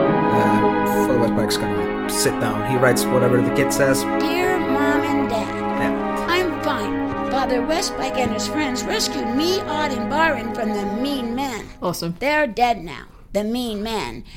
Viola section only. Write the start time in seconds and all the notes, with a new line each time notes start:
0.08 G#4
1.55 D#4
1.79 C4
2.03 D#4
2.27 C4
2.52 D#4
2.76 C4
3.00 E4
3.23 C#4
3.47 E4
3.71 C#4
3.95 E4
4.20 C#4
4.44 E4
4.69 C#4
4.95 E4
5.20 C#4
5.45 E4
5.71 C#4
5.98 D#4
6.25 C#4
6.53 D#4
6.80 C#4
7.09 D#4
7.42 C#4
7.71 B3